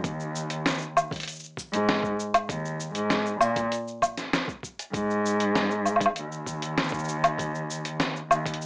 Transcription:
0.04 1.05 D#2 medium
0.04 kick loud
0.04 closed hi-hat soft
0.04 shaker soft
0.20 shaker soft
0.35 shaker medium
0.50 closed hi-hat medium
0.50 shaker soft
0.66 snare loud
0.66 closed hi-hat soft
0.66 shaker soft
0.70 shaker soft
0.74 shaker soft
0.78 shaker soft
0.81 shaker soft
0.97 low woodblock medium
0.97 shaker medium
1.11 kick loud
1.11 closed hi-hat soft
1.11 shaker soft
1.16 closed hi-hat soft
1.16 shaker soft
1.20 closed hi-hat soft
1.20 shaker soft
1.23 closed hi-hat soft
1.23 shaker soft
1.28 closed hi-hat soft
1.28 shaker soft
1.31 shaker soft
1.35 shaker soft
1.39 shaker soft
1.44 shaker soft
1.57 kick medium
1.57 shaker medium
1.72 2.12 G#2 loud
1.72 closed hi-hat medium
1.72 shaker soft
1.89 snare loud
1.89 closed hi-hat soft
2.03 kick loud
2.03 shaker soft
2.20 shaker medium
2.34 closed hi-hat medium
2.34 low woodblock medium
2.34 shaker soft
2.49 2.89 D#2 loud
2.49 kick loud
2.49 closed hi-hat soft
2.49 shaker soft
2.65 shaker soft
2.80 shaker medium
2.95 3.35 G#2 loud
2.95 closed hi-hat soft
2.95 shaker soft
3.10 snare medium
3.10 closed hi-hat soft
3.10 shaker soft
3.26 shaker soft
3.41 3.64 A#2 medium
3.41 low woodblock medium
3.41 shaker medium
3.56 kick loud
3.56 closed hi-hat medium
3.56 shaker soft
3.72 closed hi-hat soft
3.72 shaker soft
3.87 shaker soft
4.02 kick medium
4.02 low woodblock medium
4.02 shaker medium
4.17 snare soft
4.17 closed hi-hat soft
4.17 shaker soft
4.33 snare loud
4.33 closed hi-hat soft
4.33 shaker soft
4.48 kick loud
4.48 shaker soft
4.63 kick medium
4.63 shaker medium
4.79 closed hi-hat medium
4.79 shaker soft
4.93 6.10 G#2 medium
4.93 kick loud
4.93 closed hi-hat soft
4.93 shaker soft
5.10 shaker soft
5.26 shaker medium
5.40 closed hi-hat medium
5.40 shaker soft
5.55 snare medium
5.55 closed hi-hat soft
5.55 shaker soft
5.71 shaker soft
5.85 low woodblock soft
5.85 shaker medium
5.96 low woodblock soft
6.01 kick loud
6.01 closed hi-hat medium
6.01 shaker soft
6.06 low woodblock medium
6.16 8.24 D#2 loud
6.16 closed hi-hat soft
6.16 shaker soft
6.32 shaker soft
6.46 kick medium
6.46 shaker medium
6.62 closed hi-hat soft
6.62 shaker soft
6.78 snare medium
6.78 closed hi-hat soft
6.78 shaker soft
6.83 shaker soft
6.88 shaker soft
6.92 kick loud
6.92 shaker soft
6.99 shaker soft
7.04 shaker soft
7.08 shaker medium
7.24 closed hi-hat medium
7.24 low woodblock medium
7.24 shaker soft
7.38 kick loud
7.38 closed hi-hat soft
7.38 shaker soft
7.55 shaker soft
7.70 shaker medium
7.85 closed hi-hat medium
7.85 shaker soft
8.00 snare medium
8.00 closed hi-hat soft
8.00 shaker soft
8.16 shaker soft
8.30 8.53 D#2 medium
8.30 low woodblock medium
8.30 shaker medium
8.46 kick medium
8.46 closed hi-hat medium
8.46 shaker soft
8.54 closed hi-hat soft
8.61 shaker soft

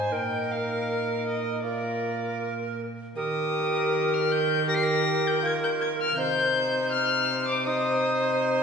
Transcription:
0.00 0.13 G#2 medium
0.00 0.11 D#4 medium
0.00 0.14 C5 medium
0.00 0.15 G#5 medium
0.12 2.92 A#2 medium
0.12 1.65 D#4 medium
0.12 1.64 A#4 medium
0.12 0.52 G5 medium
0.51 1.27 F5 medium
1.27 1.63 D#5 medium
1.63 2.84 F4 medium
1.63 2.82 A#4 medium
1.63 2.38 D5 medium
3.16 6.13 D#3 medium
3.16 4.63 G4 medium
3.16 4.63 A#4 medium
3.16 4.15 D#6 loud
4.14 4.32 F6 medium
4.31 4.68 G6 loud
4.67 5.41 G4 medium
4.67 6.13 A#4 medium
4.67 4.77 A#6 loud
4.76 4.85 C7 medium
4.83 5.28 A#6 loud
5.27 5.44 G6 loud
5.43 6.19 F4 medium
5.43 5.52 G#6 medium
5.64 5.71 G6 medium
5.81 5.88 G#6 loud
6.00 6.18 F6 medium
6.17 8.62 C3 medium
6.17 7.67 D#4 medium
6.17 7.64 C5 medium
6.17 6.91 G6 loud
6.91 7.46 F6 loud
7.48 7.66 D6 loud
7.67 8.62 D#4 medium
7.67 8.62 C5 medium
7.67 8.62 D#6 loud

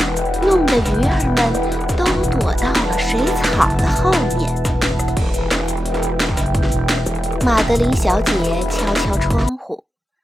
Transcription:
0.00 0.84 E1 loud
0.00 9.49 E4 medium
0.00 9.49 B4 medium
0.00 5.13 F#5 medium
0.00 2.40 G5 medium
0.08 cross-stick soft
0.17 closed hi-hat medium
0.17 cabasa medium
0.25 closed hi-hat soft
0.34 closed hi-hat medium
0.42 snare medium
0.42 closed hi-hat soft
0.51 closed hi-hat medium
0.51 cabasa medium
0.68 snare loud
0.68 closed hi-hat medium
0.77 kick loud
0.77 snare soft
0.86 1.19 F#1 loud
0.86 snare loud
0.86 closed hi-hat medium
0.86 cabasa medium
0.94 closed hi-hat soft
1.03 kick loud
1.03 closed hi-hat medium
1.12 snare soft
1.20 1.53 E1 medium
1.20 closed hi-hat medium
1.20 cabasa medium
1.37 snare loud
1.37 closed hi-hat medium
1.46 cross-stick soft
1.55 2.05 E1 medium
1.55 closed hi-hat medium
1.55 cabasa medium
1.63 closed hi-hat soft
1.72 closed hi-hat medium
1.81 closed hi-hat soft
1.89 kick loud
1.89 snare medium
1.89 closed hi-hat medium
1.89 cabasa medium
1.98 closed hi-hat soft
2.06 2.22 E1 loud
2.06 snare loud
2.06 closed hi-hat medium
2.15 kick medium
2.24 2.39 E1 loud
2.24 closed hi-hat medium
2.24 cabasa medium
2.32 cross-stick soft
2.32 closed hi-hat soft
2.41 2.74 E1 loud
2.41 5.16 A5 medium
2.41 kick loud
2.41 closed hi-hat medium
2.41 closed hi-hat loud
2.58 closed hi-hat medium
2.58 cabasa medium
2.75 3.60 E1 medium
2.75 snare loud
2.75 closed hi-hat medium
2.75 closed hi-hat loud
2.84 cross-stick soft
2.93 closed hi-hat medium
2.93 cabasa medium
3.01 closed hi-hat soft
3.10 closed hi-hat medium
3.18 snare medium
3.18 closed hi-hat soft
3.27 snare loud
3.27 closed hi-hat medium
3.27 cabasa medium
3.36 snare soft
3.44 snare loud
3.44 closed hi-hat medium
3.44 closed hi-hat loud
3.53 kick loud
3.53 snare loud
3.53 closed hi-hat medium
3.62 3.95 F#1 loud
3.62 snare soft
3.62 closed hi-hat medium
3.62 cabasa medium
3.70 closed hi-hat soft
3.70 closed hi-hat medium
3.79 kick loud
3.79 closed hi-hat loud
3.79 closed hi-hat medium
3.87 snare soft
3.96 4.29 E1 medium
3.96 closed hi-hat medium
3.96 cabasa medium
4.13 snare loud
4.13 closed hi-hat loud
4.13 closed hi-hat medium
4.22 cross-stick soft
4.30 5.15 E1 medium
4.30 closed hi-hat medium
4.30 cabasa medium
4.39 closed hi-hat soft
4.48 closed hi-hat medium
4.48 cabasa soft
4.56 closed hi-hat soft
4.56 cabasa soft
4.65 kick loud
4.65 snare loud
4.65 closed hi-hat medium
4.65 cabasa medium
4.82 snare loud
4.82 closed hi-hat medium
4.82 closed hi-hat loud
4.91 kick medium
4.91 cross-stick soft
4.99 cross-stick medium
4.99 closed hi-hat medium
4.99 cabasa medium
5.08 cross-stick soft
5.08 closed hi-hat medium
5.08 closed hi-hat soft
5.17 5.50 E1 loud
5.17 9.49 E5 medium
5.17 7.91 G5 loud
5.17 kick loud
5.17 closed hi-hat medium
5.17 closed hi-hat loud
5.17 crash medium
5.34 closed hi-hat medium
5.34 cabasa medium
5.51 6.36 E1 medium
5.51 snare loud
5.51 closed hi-hat loud
5.51 closed hi-hat medium
5.60 cross-stick medium
5.68 closed hi-hat medium
5.68 cabasa medium
5.77 closed hi-hat soft
5.86 closed hi-hat medium
5.86 closed hi-hat loud
5.94 snare medium
5.94 closed hi-hat soft
6.03 closed hi-hat medium
6.03 cabasa medium
6.20 snare loud
6.20 closed hi-hat medium
6.20 closed hi-hat loud
6.29 kick loud
6.29 snare soft
6.37 6.70 F#1 loud
6.37 snare loud
6.37 closed hi-hat medium
6.37 cabasa medium
6.46 closed hi-hat soft
6.54 kick loud
6.54 closed hi-hat medium
6.54 closed hi-hat loud
6.63 snare soft
6.72 7.05 E1 medium
6.72 closed hi-hat medium
6.72 cabasa medium
6.89 snare loud
6.89 closed hi-hat medium
6.98 cross-stick medium
7.06 7.57 E1 loud
7.06 closed hi-hat medium
7.06 cabasa medium
7.15 closed hi-hat soft
7.24 closed hi-hat medium
7.24 closed hi-hat loud
7.32 closed hi-hat soft
7.41 kick loud
7.41 snare medium
7.41 closed hi-hat medium
7.41 cabasa medium
7.49 closed hi-hat soft
7.58 7.74 E1 loud
7.58 snare loud
7.58 closed hi-hat medium
7.67 kick medium
7.75 7.91 E1 loud
7.75 closed hi-hat medium
7.75 cabasa medium
7.84 cross-stick soft
7.84 closed hi-hat soft
7.92 8.26 E1 loud
7.92 9.49 B5 medium
7.92 kick loud
7.92 closed hi-hat medium
8.10 closed hi-hat medium
8.10 cabasa medium
8.27 9.12 E1 loud
8.27 snare loud
8.27 closed hi-hat medium
8.36 cross-stick soft
8.44 closed hi-hat medium
8.44 cabasa medium
8.53 closed hi-hat soft
8.61 closed hi-hat medium
8.70 snare medium
8.70 closed hi-hat soft
8.79 snare loud
8.79 closed hi-hat medium
8.79 cabasa medium
8.87 snare loud
8.87 closed hi-hat medium
8.96 snare loud
8.96 closed hi-hat medium
9.05 kick loud
9.05 snare soft
9.13 9.46 F#1 loud
9.13 closed hi-hat medium
9.13 cabasa medium
9.22 closed hi-hat soft
9.30 kick loud
9.30 closed hi-hat medium
9.39 snare soft

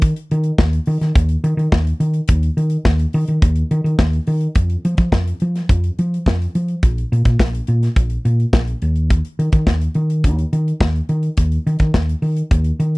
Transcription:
0.00 0.12 D#3 loud
0.00 kick loud
0.00 closed hi-hat medium
0.16 closed hi-hat medium
0.31 0.50 D#3 loud
0.31 closed hi-hat medium
0.44 closed hi-hat soft
0.58 0.78 D#2 medium
0.58 kick loud
0.58 snare loud
0.73 closed hi-hat medium
0.86 0.97 D#3 loud
0.86 open hi-hat medium
1.01 1.11 D#3 medium
1.01 snare soft
1.01 closed hi-hat medium
1.16 1.35 D#2 loud
1.16 kick loud
1.16 closed hi-hat medium
1.29 closed hi-hat soft
1.44 1.53 D#3 loud
1.44 closed hi-hat medium
1.57 1.67 D#3 loud
1.57 closed hi-hat soft
1.72 1.91 D#2 loud
1.72 kick loud
1.72 snare loud
1.87 closed hi-hat soft
2.00 2.19 D#3 loud
2.00 closed hi-hat medium
2.14 closed hi-hat soft
2.28 2.48 D#2 loud
2.28 kick loud
2.28 closed hi-hat medium
2.43 closed hi-hat soft
2.57 2.76 D#3 medium
2.57 closed hi-hat medium
2.70 closed hi-hat medium
2.85 3.04 D#2 loud
2.85 kick loud
2.85 snare loud
2.99 closed hi-hat medium
3.13 3.24 D#3 loud
3.13 open hi-hat medium
3.28 3.38 D#3 medium
3.28 closed hi-hat soft
3.42 3.62 D#2 loud
3.42 kick loud
3.42 closed hi-hat medium
3.56 closed hi-hat medium
3.71 3.80 D#3 loud
3.71 closed hi-hat medium
3.84 3.94 D#3 loud
3.84 closed hi-hat soft
3.99 4.18 D#2 loud
3.99 kick loud
3.99 snare loud
4.13 closed hi-hat soft
4.27 4.47 D#3 medium
4.27 open hi-hat medium
4.41 closed hi-hat soft
4.55 4.75 F2 medium
4.55 kick loud
4.55 closed hi-hat medium
4.70 closed hi-hat soft
4.85 4.94 F3 medium
4.85 closed hi-hat medium
4.97 5.08 F3 medium
4.97 kick loud
4.97 closed hi-hat soft
5.12 5.32 F2 medium
5.12 kick medium
5.12 snare loud
5.27 closed hi-hat medium
5.40 5.61 F3 medium
5.40 closed hi-hat medium
5.56 snare soft
5.56 closed hi-hat soft
5.69 5.89 F2 loud
5.69 kick loud
5.69 closed hi-hat medium
5.84 closed hi-hat soft
5.99 6.18 F3 loud
5.99 closed hi-hat medium
6.14 closed hi-hat soft
6.26 6.46 F2 medium
6.26 kick loud
6.26 snare loud
6.42 closed hi-hat soft
6.55 6.74 F3 medium
6.55 closed hi-hat medium
6.68 closed hi-hat soft
6.83 7.02 A#1 medium
6.83 kick loud
6.83 closed hi-hat medium
6.98 closed hi-hat soft
7.12 7.21 A#2 loud
7.12 closed hi-hat medium
7.25 7.35 A#2 medium
7.25 kick loud
7.25 closed hi-hat soft
7.39 7.59 A#1 medium
7.39 kick loud
7.39 snare loud
7.55 closed hi-hat medium
7.67 7.87 A#2 loud
7.67 closed hi-hat medium
7.83 snare soft
7.83 closed hi-hat medium
7.96 8.16 A#1 medium
7.96 kick loud
7.96 closed hi-hat medium
8.10 closed hi-hat soft
8.25 8.44 A#2 loud
8.25 closed hi-hat medium
8.40 closed hi-hat soft
8.53 8.73 A#1 medium
8.53 kick loud
8.53 snare loud
8.67 closed hi-hat soft
8.82 9.20 D#2 medium
8.82 closed hi-hat medium
8.96 closed hi-hat soft
9.10 kick loud
9.10 closed hi-hat medium
9.25 closed hi-hat soft
9.39 9.48 D#3 medium
9.39 closed hi-hat medium
9.52 9.62 D#3 medium
9.52 kick loud
9.52 closed hi-hat soft
9.67 9.86 D#2 medium
9.67 kick loud
9.67 snare loud
9.82 closed hi-hat medium
9.94 10.26 D#3 loud
9.94 closed hi-hat medium
10.10 closed hi-hat medium
10.24 10.43 D#2 loud
10.24 kick loud
10.24 closed hi-hat medium
10.39 closed hi-hat soft
10.53 10.72 D#3 medium
10.53 closed hi-hat medium
10.68 closed hi-hat soft
10.81 11.00 D#2 loud
10.81 kick loud
10.81 snare loud
10.96 closed hi-hat soft
11.09 11.28 D#3 loud
11.09 closed hi-hat medium
11.23 closed hi-hat soft
11.37 11.57 D#2 loud
11.37 kick loud
11.37 closed hi-hat medium
11.52 closed hi-hat soft
11.67 11.76 D#3 loud
11.67 closed hi-hat medium
11.79 11.90 D#3 medium
11.79 kick medium
11.79 closed hi-hat soft
11.94 12.13 D#2 medium
11.94 kick medium
11.94 snare loud
12.09 closed hi-hat medium
12.22 12.41 D#3 medium
12.22 open hi-hat medium
12.37 closed hi-hat medium
12.51 12.70 D#2 loud
12.51 kick loud
12.51 closed hi-hat medium
12.64 closed hi-hat soft
12.80 12.97 D#3 loud
12.80 closed hi-hat medium

